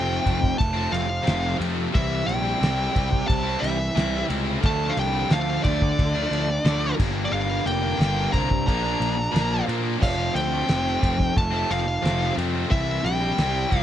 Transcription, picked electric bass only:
Already playing: F1
0.26 F1
0.60 F1
0.93 F1
1.27 F1
1.60 F2
1.95 C2
2.27 A#1
2.61 C2
2.96 C2
3.29 C2
3.63 C2
3.96 C2
4.30 C#2
4.64 D2
4.97 C2
5.30 D2
5.65 D2
5.99 D2
6.31 D2
6.65 D2
7.00 G1
7.32 G1
7.66 F1
7.99 G1
8.34 C2
8.68 A#1
9.00 A#1
9.34 A#1
9.68 A#2
10.02 F1
10.35 D2
10.70 F1
11.03 F1
11.37 F1
11.71 F1
12.04 F1
12.38 F2
12.72 C2
13.04 A#1
13.38 C2
13.72 C2

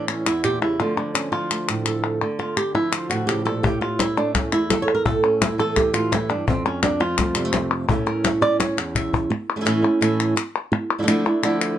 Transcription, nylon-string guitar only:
Already playing: A2 E3
0.08 C#4
0.26 E2 E4
0.44 A#2 G4
0.62 C#3 E4
0.80 D3 F3 A3 F4
0.97 D4
1.14 C#4
1.32 F3 F4
1.51 A3
1.69 A2
1.88 A4
2.22 D3
2.39 F4
2.57 G4
2.75 F3 E4
2.92 F4
3.10 A2 F#4
3.27 C#3 G4
3.45 A#2 A4
3.63 A2 G4
3.81 F4
4.00 E4
4.17 A3 D4
4.35 C#4
4.52 E2 E4
4.70 A4
4.82 C#5
4.95 A#4
5.05 A2 A4
5.24 C#4
5.42 E4
5.58 E3 A4
5.76 G4
5.94 A2 F4
6.12 A2 E4
6.29 G2 D4
6.47 F2 C4
6.66 C#4
6.83 D4
7.00 F3 F4
7.18 A3
7.35 C3 G3
7.45 A3
7.88 A2 C#4 E4 E5
8.06 A#4
8.24 C#5
8.41 C#4 D5
8.60 C#5
8.77 E2
8.95 E5
9.30 muted nylon-string guitar stroke
9.56 E3 A3 C#4 E4
9.61 E3 A3 C#4 E4
9.65 A2 E3 A3 C#4 E4
9.82 A3 C#4 E4
10.01 A2 E3 A3 C#4 E4
10.36 muted nylon-string guitar stroke
10.72 muted nylon-string guitar stroke
10.98 F3 A3 D4 E4
11.03 F3 A3 D4 E4
11.07 D3 F3 A3 D4 E4
11.26 A3 D4 E4
11.43 D3 F3 A3 D4 E4

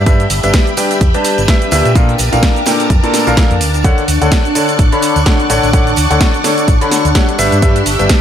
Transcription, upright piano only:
0.07 G3 D4 G4 B4 E5
0.44 G3 D4 G4 B4 E5
0.77 G3 D4 G4 B4 G5
1.15 G3 D4 G4 B4 A5
1.48 G3 D4 G4 B4 E5
1.72 A#2 D4 G4 B4 E5
1.95 A#2 D4 A4 A#4 F5
2.33 A#2 D4 A4 A#4 F5
2.66 A#2 D4 A4 A#4 G5
3.03 A#2 D4 A4 A#4 A5
3.27 A#2 D4 A4 A#4 F5
3.37 A#2 D4 A#4
3.84 D3 D4 A4 C#5 F#5
4.22 D3 D4 A4 C#5 F#5
4.55 D3 D4 A4 C#5 A5
4.92 D3 D4 A4 C#5 B5
5.26 D3 D4 A4 C#5 F#5
5.50 D3 D4 A4 C#5 F#5
5.73 D3 D4 A4 C#5 F#5
6.11 D3 D4 A4 C#5 F#5
6.44 D3 D4 A4 C#5 A5
6.81 D3 D4 A4 C#5 B5
7.15 G3 D4 A4 C#5 F#5
7.39 G3 D4 G4 B4 E5
7.62 G3 D4 G4 B4 E5
8.00 G3 D4 G4 B4 E5

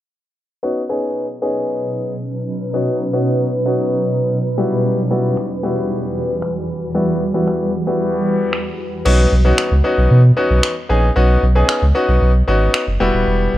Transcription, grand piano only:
0.63 B3 C#4 D#4 F#4
0.89 B3 C#4 D#4 G#4
1.42 B3 C#4 D#4 G#4
2.74 B3 C#4 D#4 F#4
3.13 B3 C#4 D#4 F#4
3.66 B3 C#4 D#4 F#4
4.58 G3 B3 E4 F#4
5.11 G3 B3 E4 F#4
5.63 G3 B3 E4 F#4
6.95 G3 B3 E4 F#4
7.34 G3 B3 E4 F#4
7.87 G3 B3 E4 F#4
9.05 B3 C#4 D#4 F#4
9.45 B3 C#4 D#4 F#4
9.84 B3 C#4 D#4 F#4
10.37 B3 C#4 D#4 F#4
10.89 B3 C#4 D#4 G#4
11.16 B3 C#4 D#4 F#4
11.55 B3 C#4 D#4 G#4
11.95 B3 C#4 D#4 F#4
12.47 B3 C#4 D#4 F#4
13.00 G3 B3 E4 F#4

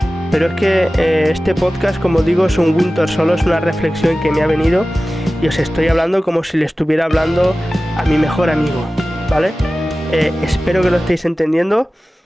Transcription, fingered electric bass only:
0.02 F2
0.95 F2
1.56 C2
2.18 G#2
2.49 G#2
3.42 G#2
4.02 C2
4.65 A#1
4.96 A#1
7.13 F1
7.44 A1
8.06 A#1
9.60 D#2
9.90 D#2
10.83 A#1

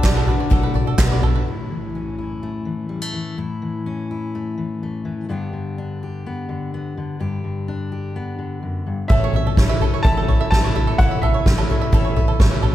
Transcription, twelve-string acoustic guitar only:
0.03 F#3 A3 D4 F#4
0.27 A3 D4 F#4
0.50 B2 F#3 A3 D4 F#4
0.74 A3 D4 F#4
0.98 F#3 A3 D4 F#4
1.22 A3 D4 F#4
9.09 A2 E3 A3 C#4 A4
9.33 A3 C#4 A4
9.57 E3 A3 C#4 A4
9.81 A3 C#4 A4
10.04 A2 E3 A3 C#4 A4
10.29 A3 C#4 A4
10.52 E3 A3 C#4 A4
10.76 A3 C#4 A4
10.99 A2 E3 A3 C#4 A4
11.22 A3 C#4 A4
11.46 E3 A3 C#4 A4
11.70 A3 C#4 A4
11.92 A2 E3 A3 C#4 A4
12.16 A3 C#4 A4
12.40 E3 A3 C#4 A4
12.63 A3 C#4 A4

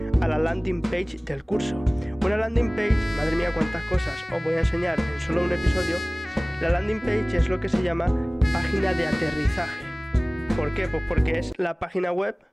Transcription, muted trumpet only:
2.58 E4
3.62 G#4
3.96 F#4
4.31 E4
5.35 G#4
6.25 F#4
6.72 E4
8.43 G#4
8.80 F#4
9.48 G#4
9.82 E4
10.18 D#4
10.53 E4
10.88 G#4

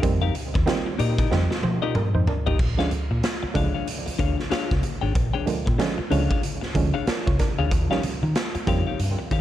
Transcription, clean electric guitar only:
0.22 D#4 G4 A#4 F5
0.35 muted clean electric guitar stroke
0.54 muted clean electric guitar stroke
0.67 muted clean electric guitar stroke
0.86 muted clean electric guitar stroke
0.99 D#4 G4 A#4 D#5
1.18 D#4 G4 A#4 D#5
1.31 muted clean electric guitar stroke
1.51 muted clean electric guitar stroke
1.82 D#4 G4 A#4 D#5
2.15 muted clean electric guitar stroke
2.46 D#4 G4 A#4 D#5
2.79 D4 G#4 C#5 F5
2.91 muted clean electric guitar stroke
3.11 muted clean electric guitar stroke
3.24 muted clean electric guitar stroke
3.43 muted clean electric guitar stroke
3.55 D4 G#4 C#5 F5
3.74 D4 G#4 C#5 F5
4.06 muted clean electric guitar stroke
4.19 D4 G#4 C#5 F5
4.38 muted clean electric guitar stroke
4.50 D4 G#4 C#5 F5
4.82 muted clean electric guitar stroke
5.01 D4 G#4 C#5 G5
5.14 muted clean electric guitar stroke
5.33 D4 G#4 C#5 G5
5.47 muted clean electric guitar stroke
5.66 muted clean electric guitar stroke
5.79 muted clean electric guitar stroke
5.98 muted clean electric guitar stroke
6.11 D4 G#4 C#5 F5
6.30 D4 G#4 C#5 F5
6.43 muted clean electric guitar stroke
6.61 muted clean electric guitar stroke
6.94 D4 G#4 C#5 F5
7.07 muted clean electric guitar stroke
7.26 muted clean electric guitar stroke
7.59 D4 G#4 C#5 F5
7.71 muted clean electric guitar stroke
7.91 D#4 G4 C#5 F5
8.23 muted clean electric guitar stroke
8.36 muted clean electric guitar stroke
8.55 muted clean electric guitar stroke
8.67 D#4 G4 C#5 F5
8.87 D#4 G4 C#5 F5
9.19 muted clean electric guitar stroke
9.31 D#4 G4 C#5 F5

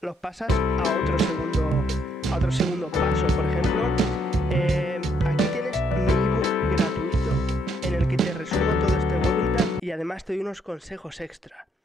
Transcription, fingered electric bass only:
0.50 C2
1.03 D2
1.38 muted fingered electric bass stroke
1.55 C2
2.25 C2
2.42 C3
2.95 D2
3.30 D2
3.82 B1
4.35 D2
4.52 D3
5.05 D2
5.21 D3
5.75 B1
6.09 C2
6.62 D2
6.97 muted fingered electric bass stroke
7.14 C2
7.84 C2
8.01 C3
8.54 D2
8.89 D2
9.42 B1

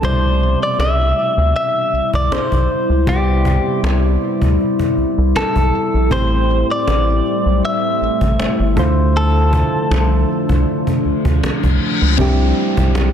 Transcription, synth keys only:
0.02 B2 C3 G3 E4 D5
3.06 C3 G3 B3 E4 C5
3.17 D5
6.10 A2 A3 C4 G4 C5
8.76 D3 A3 E4 F4 C5
12.17 G3 C4 D4 E4 G4

